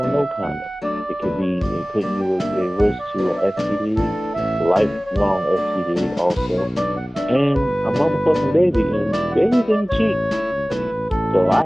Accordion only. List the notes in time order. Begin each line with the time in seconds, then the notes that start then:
Already playing: E5
0.43 F#5
0.84 D5
1.22 B4
1.42 C#5
1.61 D5
2.03 D5
2.21 G5
2.39 E5
2.60 D5
2.79 F#5
2.99 D5
3.37 E5
3.56 D5
3.95 A4
4.34 E5
4.74 C#5
5.06 C#5
5.16 D5
6.37 B4
6.57 C#5
6.77 D5
6.97 F#5
7.15 E5
7.34 D5
7.55 B4
8.74 B4
8.92 C#5
9.12 D5
9.31 F#5
9.52 E5
9.71 D5
9.89 C#5
10.70 B4
11.10 A4
11.44 E5
11.50 D5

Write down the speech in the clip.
or no condom. It could be it putting you at risk to a STD, lifelong STD also, and a motherfucking baby. And babies ain't cheap. So I